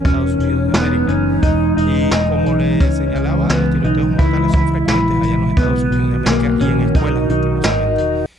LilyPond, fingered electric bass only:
\new Staff \with { instrumentName = "Fingered electric bass" } { \clef bass \time 4/4 \key b \major \tempo 4 = 87 e,,8 e,,8 e,,8 fis,,8 e,,8 e,,8 e,,8 b,,8 | cis,8 cis,8 cis,8 b,,8 cis,8 cis,8 ais,,8 ais,,8 | b,,8 b,,8 b,,8 ais,,8 b,,8 b,,8 gis,,8 e,,8 | }